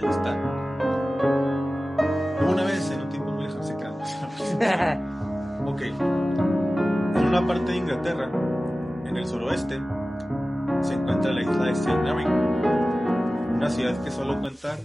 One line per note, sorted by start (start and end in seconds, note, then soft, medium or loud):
0.03 0.81 F#2 medium
0.03 0.78 G#4 medium
0.07 0.80 G#3 medium
0.07 0.80 C#4 medium
0.43 1.21 C#3 soft
0.80 1.98 F#2 soft
0.80 1.21 C5 medium
0.85 1.20 C4 medium
1.19 2.36 C#3 medium
1.19 2.01 C#5 medium
1.23 1.96 C#4 medium
1.23 1.96 G#4 medium
1.98 2.38 F#2 soft
1.98 2.37 D#4 medium
1.98 2.35 D#5 medium
2.37 4.77 G#2 medium
2.37 3.96 C#4 medium
2.37 3.95 C#5 medium
2.41 3.97 G#4 soft
2.80 3.57 D#3 soft
3.20 4.38 G#3 soft
3.59 4.77 D#3 soft
4.00 4.37 G#5 medium
4.40 4.79 G#3 soft
4.40 4.77 C#5 soft
4.80 7.12 C#2 medium
5.21 6.37 G#2 soft
5.59 7.12 C#3 soft
5.99 6.36 F3 medium
5.99 6.40 C#4 medium
5.99 6.75 F4 soft
6.38 7.14 G#2 soft
6.38 6.75 F#3 medium
6.38 6.75 D#4 medium
6.77 7.15 F3 soft
6.77 7.14 G#3 medium
6.77 7.13 F4 medium
7.15 9.46 D#2 medium
7.15 8.29 A#3 medium
7.15 8.29 F#4 medium
7.55 9.07 B2 soft
7.94 8.32 D#3 soft
8.33 9.18 D#3 soft
8.33 9.10 F#3 soft
8.33 9.17 B3 medium
9.11 9.49 F#3 soft
9.50 11.83 C#2 medium
9.89 11.07 G#2 soft
10.30 11.84 C#3 soft
10.68 11.06 F3 medium
10.68 11.09 C#4 medium
10.68 11.45 F4 soft
11.08 11.85 G#2 soft
11.08 11.46 F#3 medium
11.08 11.49 D#4 medium
11.47 11.86 F3 soft
11.47 11.85 G#3 medium
11.47 11.84 F4 medium
11.86 14.25 D#2 medium
11.86 12.24 A#3 medium
11.86 12.23 F#4 medium
12.25 13.84 B2 soft
12.25 12.64 F#3 medium
12.25 12.67 D#4 medium
12.63 13.03 B3 medium
12.63 13.06 G#4 medium
12.67 14.25 D#3 soft
13.05 13.87 F#3 medium
13.05 13.94 A#3 soft
13.05 13.93 F#4 medium
13.48 14.27 A#2 soft
13.89 14.28 F#3 soft
14.29 14.46 C#2 medium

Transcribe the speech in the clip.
está. Hubo una vez en un tiempo muy lejano, se lo puse. Ok. En una parte de Inglaterra, en el suroeste, se encuentra la isla de Saint Mary, una ciudad que solo cuenta